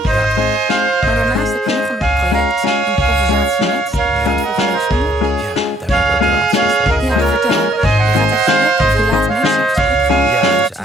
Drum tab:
HH |x-x-x-|x-x-x-|x-x-x-|x-x-x-|
SD |----o-|----o-|----o-|----o-|
BD |o-----|o-----|o-----|o-----|

HH |x-x-x-|x-x-x-|x-x-x-|x-x-x-|
SD |----o-|----o-|----o-|----o-|
BD |o-----|o-----|o-----|o-----|

HH |x-x-x-|x-x-x-|x-x-x-|
SD |----o-|----o-|----o-|
BD |o-----|o-----|o-----|